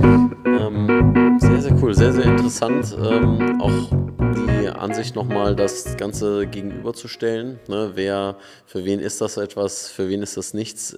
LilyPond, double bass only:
\new Staff \with { instrumentName = "Double bass" } { \clef bass \time 4/4 \key gis \dorian \tempo 4 = 108 gis,,8. r16 gis,16 gis,16 r16 gis,,16 r8 gis,,8 fis,,16 r16 g,,16 r16 | gis,,8. r16 gis,16 gis,16 r16 gis,,16 r8 gis,,8 fis,,16 r16 ais,,16 r16 | b,,8. r16 b,16 b,16 r16 b,,16 r8 b,,8 gis,,16 r16 ais,,16 r16 | b,,8. r16 b,16 b,16 r16 b,,16 r16 b,,16 gis,,16 b,,16 r16 b,16 r16 ais,,16 | }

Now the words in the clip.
Ähm, sehr, sehr cool, sehr, sehr interessant. Ähm, auch die Ansicht nochmal, das Ganze gegenüberzustellen. Ne? Wer, für wen ist das etwas, für wen ist das nichts?